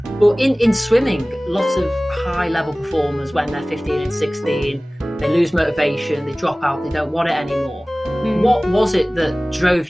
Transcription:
0.04 upright bass A1, grand piano G3 A#3 D4 E4 G4, kick, hi-hat pedal, ride
0.44 ride
0.62 upright bass B1, alto saxophone A4, kick, ride
1.00 grand piano F#3 B3 C#4 D4 A4, alto saxophone G#4, ride
1.19 upright bass D2, alto saxophone B4, kick, hi-hat pedal, ride
1.57 grand piano F#3 B3 C#4 D4 A4, alto saxophone C5, muted upright bass stroke, snare, ride
1.77 upright bass C#2, alto saxophone C#5, kick
2.16 alto saxophone B4
2.33 upright bass D2, kick, hi-hat pedal, ride
2.38 alto saxophone A4
2.72 alto saxophone G4, ride
2.91 upright bass E2, alto saxophone G#4, kick, ride
3.32 alto saxophone B3
3.47 upright bass F#2, grand piano F#3 B3 D4 E4 G#4, kick, snare, hi-hat pedal, ride
3.53 alto saxophone D4
3.86 alto saxophone F#4, kick, ride
4.05 upright bass G#2, kick, ride
4.10 alto saxophone G#4
4.43 grand piano F#3 B3 D4 E4 F#4, alto saxophone B4
4.62 upright bass B2, kick, hi-hat pedal, ride
5.00 grand piano A3 B3 C#4 E4 G#4, kick, ride
5.19 upright bass A2, kick, ride
5.23 alto saxophone C#5
5.58 alto saxophone B4, kick, ride
5.76 upright bass G#2, grand piano B3 C#4 E4 G#4, hi-hat pedal
6.15 alto saxophone A4, snare, ride
6.33 upright bass F#2, alto saxophone E4, kick, ride
6.72 grand piano B3 C#4 E4 A4
6.90 upright bass E2, kick, hi-hat pedal, ride
7.29 grand piano A#3 C#4 F4 F#4, snare, ride
7.48 upright bass D#2, alto saxophone C#5, kick, ride
7.87 alto saxophone C5
8.05 upright bass C#2, grand piano A#3 C#4 F4 F#4, kick, hi-hat pedal, ride
8.45 alto saxophone A#4
8.62 upright bass G#1, alto saxophone F#4, kick, ride
9.19 upright bass C2, grand piano A#3 C4 D#4 F#4, alto saxophone D#4, kick, hi-hat pedal, ride
9.59 ride

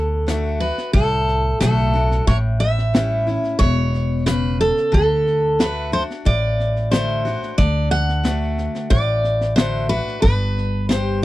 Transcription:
Already playing: upright bass D2, steel-string acoustic guitar D3 A4
0.27 steel-string acoustic guitar D3 A3 D4 F#4, snare, hi-hat pedal
0.60 steel-string acoustic guitar D4 F#4 B4, snare
0.78 snare
0.93 upright bass C2, steel-string acoustic guitar A2 A4, kick, snare
1.28 snare
1.61 upright bass B1, steel-string acoustic guitar D3 A3 D4 F#4 A4, snare, hi-hat pedal
1.93 steel-string acoustic guitar D4 F#4, snare
2.11 snare
2.27 upright bass A1, steel-string acoustic guitar A2 C#5, kick, snare
2.60 steel-string acoustic guitar E5, snare
2.78 snare
2.94 steel-string acoustic guitar E3 G3 C#4 E4, snare, hi-hat pedal
3.27 steel-string acoustic guitar C#4 E4, snare
3.44 snare
3.59 upright bass E1, steel-string acoustic guitar B2 C#5, kick, snare
3.94 snare
4.26 steel-string acoustic guitar C#3 B4, snare, hi-hat pedal
4.61 steel-string acoustic guitar A4, snare
4.77 snare
4.92 upright bass D2, steel-string acoustic guitar D3 A4, kick, snare
5.27 snare
5.59 steel-string acoustic guitar D3 A3 D4 F#4 B4, snare, hi-hat pedal
5.92 steel-string acoustic guitar D4 F#4 C5, snare
6.10 snare
6.25 upright bass A1, steel-string acoustic guitar A2 D5, kick, snare
6.60 snare
6.76 snare
6.91 steel-string acoustic guitar D3 A3 D4 F#4 C5, snare, hi-hat pedal
7.25 steel-string acoustic guitar D4 F#4, snare
7.43 snare
7.58 upright bass D2, steel-string acoustic guitar D3 D5, kick, snare
7.91 steel-string acoustic guitar F#5, snare
8.09 snare
8.24 steel-string acoustic guitar D3 A3 D4 F#4, snare, hi-hat pedal
8.58 snare
8.75 snare
8.90 upright bass A1, steel-string acoustic guitar A2 D5, kick, snare
9.24 snare
9.41 snare
9.56 steel-string acoustic guitar D3 A3 D4 F#4 C5, snare, hi-hat pedal
9.89 steel-string acoustic guitar D4 F#4 B4, snare
10.08 snare
10.22 upright bass G1, steel-string acoustic guitar G2 B4, kick, snare
10.58 snare
10.89 steel-string acoustic guitar G3 D4 G4 C5, snare, hi-hat pedal

